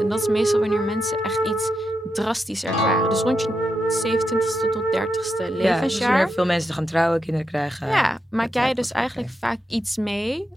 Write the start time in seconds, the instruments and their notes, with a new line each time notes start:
Already playing: koto A2
0.13 shakuhachi A4
0.21 shakuhachi G#4
0.67 shakuhachi A4
2.67 koto A2
2.73 koto E3
2.78 koto A3
2.82 shakuhachi C#5
2.86 shakuhachi A4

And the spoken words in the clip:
En dat is meestal wanneer mensen echt iets drastisch ervaren. Dus rond je 27ste tot 30ste Ja, dus levensjaar. veel mensen gaan trouwen, kinderen krijgen. Ja, maak jij dus eigenlijk vaak iets mee?